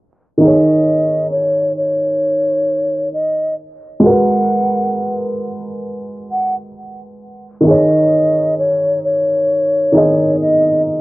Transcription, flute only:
0.41 1.27 D#5 medium
1.31 1.72 C#5 medium
1.77 3.09 C#5 medium
3.14 3.54 D#5 medium
4.05 5.17 F#5 medium
6.32 6.55 F#5 medium
7.68 8.55 D#5 loud
8.59 9.00 C#5 medium
9.05 10.36 C#5 medium
10.41 10.82 D#5 medium

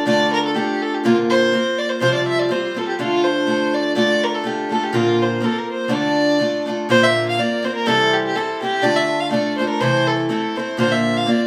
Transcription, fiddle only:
0.07 0.31 D5 loud
0.33 0.43 A#4 medium
0.45 0.57 A4 medium
0.55 0.83 G4 medium
0.82 0.96 A4 medium
0.94 1.04 G4 medium
1.05 1.16 F4 loud
1.30 1.80 C5 loud
1.78 1.91 D5 loud
1.89 2.00 C5 medium
2.01 2.13 C5 loud
2.14 2.27 D5 medium
2.27 2.41 E5 loud
2.39 2.52 D5 medium
2.51 2.79 C5 medium
2.78 2.87 A4 medium
2.88 2.98 G4 medium
2.99 3.25 F4 loud
3.24 3.76 C5 medium
3.74 3.96 D5 loud
3.96 4.25 D5 loud
4.23 4.36 A#4 medium
4.34 4.48 A4 medium
4.46 4.76 G4 medium
4.74 4.85 A4 medium
4.83 4.96 G4 medium
4.95 5.23 F4 loud
5.22 5.45 C5 medium
5.44 5.60 A4 medium
5.58 5.70 A#4 medium
5.72 5.94 C5 medium
5.93 6.67 D5 loud
6.91 7.05 C5 loud
7.04 7.27 E5 loud
7.29 7.41 F5 medium
7.39 7.66 D5 medium
7.65 7.75 C5 medium
7.75 7.88 A#4 medium
7.87 8.15 A4 loud
8.13 8.24 G4 medium
8.25 8.37 G4 medium
8.36 8.61 A4 medium
8.61 8.84 G4 loud
8.83 8.97 D5 loud
8.96 9.21 E5 medium
9.20 9.30 F5 medium
9.31 9.56 D5 medium
9.58 9.68 C5 medium
9.69 9.82 A#4 medium
9.80 10.08 C5 loud
10.07 10.29 A4 medium
10.30 10.58 A4 medium
10.57 10.79 C5 medium
10.79 10.94 C5 loud
10.92 11.18 E5 medium
11.17 11.30 F5 medium
11.29 11.46 D5 medium

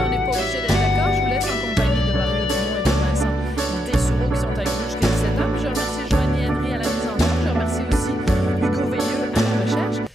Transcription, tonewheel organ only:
0.00 1.73 G3 medium
0.00 1.73 D4 medium
0.00 1.73 E4 medium
0.00 1.73 B4 medium
1.79 6.08 A3 medium
1.79 6.08 D4 medium
1.79 6.08 F#4 medium
1.79 6.08 B4 medium
6.10 10.07 A3 medium
6.10 10.07 B3 medium
6.10 10.07 D4 medium
6.10 10.07 F#4 medium

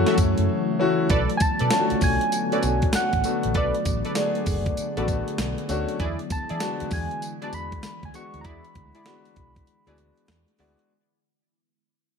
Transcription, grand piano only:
0.00 0.79 A3 loud
0.00 0.80 C#4 medium
0.00 0.80 E4 medium
0.00 0.52 F#4 loud
0.00 1.11 G#4 loud
0.79 1.03 A3 medium
0.79 1.03 C#4 medium
0.79 1.04 E4 medium
0.79 1.04 F#4 loud
1.71 2.27 A3 medium
1.71 2.27 C#4 medium
1.71 2.27 D4 medium
1.71 1.80 F4 medium
1.79 2.30 F#4 medium
2.52 3.03 A3 medium
2.52 3.03 C#4 medium
2.52 3.03 D4 medium
2.52 3.03 F#4 medium
3.24 3.89 A3 medium
3.24 3.89 B3 medium
3.24 3.89 D4 medium
3.24 3.89 F#4 medium
4.16 4.71 A3 medium
4.16 4.71 B3 medium
4.16 4.72 D4 medium
4.16 4.72 G#4 medium
4.97 5.48 A3 medium
4.97 5.48 B3 medium
4.97 5.48 D4 medium
4.97 5.48 F#4 medium
5.69 6.00 A3 loud
5.69 6.00 C#4 medium
5.69 6.00 D4 medium
5.69 6.00 F#4 loud
6.61 7.16 G#3 medium
6.61 7.17 B3 medium
6.61 7.17 D4 medium
6.61 7.17 F#4 medium
7.42 7.92 G#3 medium
7.42 7.92 B3 medium
7.42 7.93 D4 medium
7.42 7.93 F#4 medium
8.14 8.78 G#3 medium
8.14 8.78 B3 medium
8.14 8.79 D4 medium
8.14 8.79 F#4 medium
9.06 9.61 G#3 medium
9.06 9.61 B3 medium
9.06 9.62 D4 medium
9.06 9.62 F#4 medium
9.87 10.37 G#3 medium
9.87 10.37 B3 medium
9.87 10.38 D4 medium
9.87 10.38 F#4 medium
10.59 10.90 G#3 loud
10.59 10.90 B3 medium
10.59 10.90 D4 medium
10.59 10.90 F#4 loud

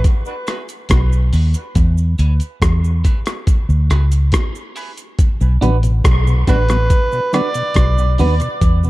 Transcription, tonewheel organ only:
2.19 2.27 E3 medium
2.19 2.27 G#3 medium
2.19 2.27 B3 medium
3.05 3.13 E3 medium
3.05 3.13 G#3 medium
3.05 3.13 B3 medium
3.70 3.78 B2 medium
4.76 4.84 E3 medium
4.76 4.85 G#3 medium
4.76 4.85 B3 medium
4.99 5.06 E2 medium
4.99 5.06 B2 medium
5.41 5.49 B2 medium
5.62 5.70 D3 medium
5.62 5.70 F#3 medium
5.62 5.70 B3 medium
5.84 5.92 B2 medium
6.27 6.35 B2 medium
6.48 6.56 D3 medium
6.48 6.56 F#3 medium
6.48 6.56 B3 medium
6.69 6.77 F#3 medium
6.69 6.78 B3 medium
7.13 7.20 B2 medium
7.33 7.41 D3 medium
7.33 7.41 F#3 medium
7.33 7.42 B3 medium
7.55 7.63 B2 medium
7.98 8.06 B2 medium
8.19 8.27 D3 medium
8.19 8.27 F#3 medium
8.19 8.27 B3 medium
8.41 8.49 B2 medium
8.83 8.89 E2 medium
8.83 8.89 B2 medium

